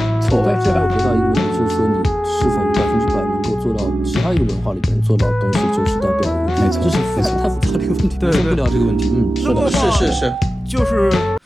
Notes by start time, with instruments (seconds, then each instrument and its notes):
Already playing: upright bass A1, flugelhorn E4
0.28 flugelhorn F#4, kick, closed hi-hat
0.65 upright bass F#1, closed hi-hat
0.90 snare
0.99 vibraphone A3 C#4 D4 F#4, closed hi-hat
1.35 upright bass F2, flugelhorn A4, snare, closed hi-hat
1.70 closed hi-hat
1.93 muted upright bass stroke
2.04 upright bass E2, flugelhorn G#4, kick, closed hi-hat
2.38 vibraphone G#3 C#4 D4 F#4, kick, closed hi-hat
2.74 upright bass D2, snare, closed hi-hat
3.08 kick, closed hi-hat
3.44 upright bass B1, closed hi-hat
3.78 vibraphone G#3 C#4 D4 F#4, closed hi-hat
4.14 upright bass A#1, snare, closed hi-hat
4.37 kick
4.49 closed hi-hat
4.72 muted upright bass stroke
4.84 upright bass A1, kick, closed hi-hat
5.19 flugelhorn B4, kick, closed hi-hat
5.53 upright bass C#2, flugelhorn G#4, snare, closed hi-hat
5.77 flugelhorn A4
5.86 kick, closed hi-hat
6.01 flugelhorn C#5
6.23 upright bass E2, flugelhorn E4, closed hi-hat
6.48 flugelhorn F#4, snare
6.57 vibraphone B3 C#4 E4 F#4, closed hi-hat
6.71 flugelhorn E4
6.93 upright bass B1, flugelhorn A4, snare, closed hi-hat
7.19 flugelhorn F#4
7.28 closed hi-hat
7.63 upright bass C2, vibraphone A#3 D4 E4 G4, kick, closed hi-hat
7.99 kick, closed hi-hat
8.32 upright bass A#1, snare, closed hi-hat
8.66 vibraphone A#3 D4 D#4 G4, kick, closed hi-hat
8.75 vibraphone E4
9.02 upright bass C2, closed hi-hat
9.36 closed hi-hat
9.72 upright bass C2, vibraphone E5, snare, closed hi-hat
9.95 vibraphone F#5, kick
10.07 vibraphone G5, closed hi-hat
10.30 muted upright bass stroke
10.42 upright bass B1, kick, closed hi-hat
10.77 flugelhorn C#5, kick, closed hi-hat
11.11 upright bass F#1, flugelhorn A4, snare, closed hi-hat